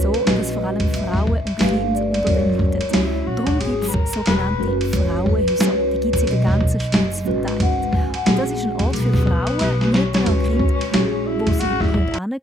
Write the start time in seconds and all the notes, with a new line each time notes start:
Already playing: C#2 G#3 C#4 F#4 B4
0.14 muted upright bass stroke, ride
0.25 A#1 G#3 C#4 F#4 B4 D#5, snare, hi-hat pedal, ride
0.80 kick, ride
0.93 G#1 E5, ride
1.14 kick, snare
1.27 kick
1.47 ride
1.58 G1 A3 D4 G4 B4 F5, snare, hi-hat pedal, ride
1.95 D5
2.14 ride
2.24 F#1 G#3 C#4 F#4 A#4 C#5, kick, ride
2.59 kick
2.81 muted upright bass stroke, ride
2.89 G#3 C#4 D#4 F#4
2.93 C#2 E4 C#5, snare, hi-hat pedal, ride
3.27 A#1 F#4
3.47 kick, ride
3.60 G#1 G#4, ride
3.82 snare
3.88 B4
3.94 A#4, kick
4.13 ride
4.26 E1 B4, snare, hi-hat pedal, ride
4.58 F#1 G#3 C#4 F#4 A#4
4.68 B4
4.81 ride
4.93 C#5, kick, ride
5.26 B4, kick
5.47 muted upright bass stroke, ride
5.59 C#2 G#3 C#4 F#4 B4, snare, hi-hat pedal, ride
5.68 C#5
6.13 kick, ride
6.27 B1 D#5, ride
6.47 kick, snare
6.61 kick
6.80 ride
6.92 F#1, snare, hi-hat pedal, ride
7.25 G#1 G#3 C#4 F#4 B4
7.48 ride
7.60 F#5, kick, ride
7.93 G#5, kick
8.14 F#5, muted upright bass stroke, ride
8.26 A#1 G#3 C#4 F#4 G#4, snare, hi-hat pedal, ride
8.79 kick, ride
8.93 B1 B3, ride
9.13 kick, snare
9.27 kick
9.47 ride
9.59 B1, snare, hi-hat pedal, ride
9.81 snare
9.93 C#4, snare
10.14 snare, ride
10.25 C#2 G#3 C#4 F#4 B4, kick, ride
10.59 kick
10.81 muted upright bass stroke, ride
10.91 A#1 G#3 C#4 F#4 G4, snare, hi-hat pedal, ride
11.01 G#4
11.26 E4
11.47 kick, ride
11.60 G#1 F#4, ride
11.80 E4, kick, snare
11.94 kick
12.14 ride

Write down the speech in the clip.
so, dass vor allem Frauen und Kinder unter dem leiden. Darum gibt es sogenannte Frauenhäuser. Die gibt es in der ganzen Schweiz verteilt. Und das ist ein Ort für Frauen, Mütter und Kinder, wo sie hingehen